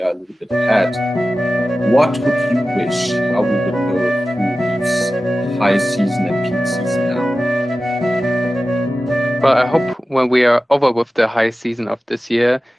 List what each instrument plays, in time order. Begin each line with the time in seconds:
0.51 felt piano B2, flute D5
0.83 flute E5
0.93 felt piano B2, flute F#5
1.15 felt piano F#3, flute E5
1.36 felt piano B2, flute D5
1.58 felt piano B3
1.69 flute C#5
1.79 felt piano B2, flute C#5
2.01 felt piano C#3
2.22 felt piano B2, flute D5
2.55 flute E5
2.65 felt piano B2, flute F#5
2.86 felt piano F#3, flute E5
3.08 felt piano B2, flute D5
3.30 felt piano B3
3.40 flute C#5
3.50 felt piano B2
3.72 felt piano C#4, flute B4
3.94 felt piano B2, flute D5
4.26 flute E5
4.36 felt piano B2, flute F#5
4.58 felt piano F#3, flute E5
4.79 felt piano B2, flute D5
5.01 felt piano B3
5.12 flute C#5
5.22 felt piano B2, flute C#5
5.44 felt piano C#3
5.65 felt piano B2, flute D5
5.98 flute E5
6.08 felt piano B2, flute F#5
6.29 felt piano F#3, flute E5
6.51 felt piano B2, flute D5
6.72 felt piano B3
6.83 flute C#5
6.94 felt piano B2
7.15 felt piano C#4, flute B4
7.36 felt piano B2, flute D5
7.68 flute E5
7.79 felt piano B2, flute F#5
8.01 felt piano F#3, flute E5
8.22 felt piano B2, flute D5
8.44 felt piano B3
8.54 flute C#5
8.65 felt piano B2, flute C#5
8.87 felt piano C#3
9.08 felt piano B2, flute D5
9.41 flute E5
9.51 felt piano B2, flute F#5
9.72 felt piano F#3, flute E5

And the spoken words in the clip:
are a little bit ahead. What would you wish how we would go through these high season and peak season now? Well, I hope when we are over with the high season of this year,